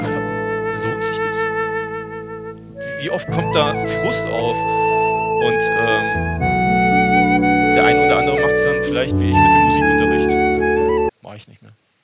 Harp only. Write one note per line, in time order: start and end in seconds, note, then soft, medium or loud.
0.00 3.26 A1 soft
0.00 3.29 G#3 soft
0.00 3.82 E4 soft
0.00 3.92 B4 soft
0.04 3.94 C#5 soft
3.28 6.44 A1 medium
3.56 6.64 A3 medium
3.83 5.89 E4 medium
4.12 5.65 B4 medium
4.39 5.40 C#5 medium
4.63 5.15 A4 medium
4.91 6.44 E5 medium
5.16 7.62 A4 medium
5.41 7.37 C#5 medium
5.66 7.14 B4 medium
5.90 6.44 E4 medium
6.14 6.43 E2 medium
6.40 9.37 B1 medium
6.65 9.58 A3 medium
6.91 8.85 D4 medium
7.15 8.60 B4 medium
7.38 8.35 C#5 medium
7.63 8.10 A4 medium
7.87 11.10 D5 medium
8.11 10.53 A4 medium
8.36 10.29 C#5 medium
8.61 9.37 B4 medium
8.87 11.10 D4 medium
9.10 9.37 F#2 medium
9.34 11.10 D2 medium
9.60 11.10 A3 medium
9.83 11.10 E4 medium
10.07 11.10 F#4 medium
10.30 10.79 C#5 medium
10.54 11.04 A4 medium
10.80 11.10 C#5 medium
11.05 11.10 A4 medium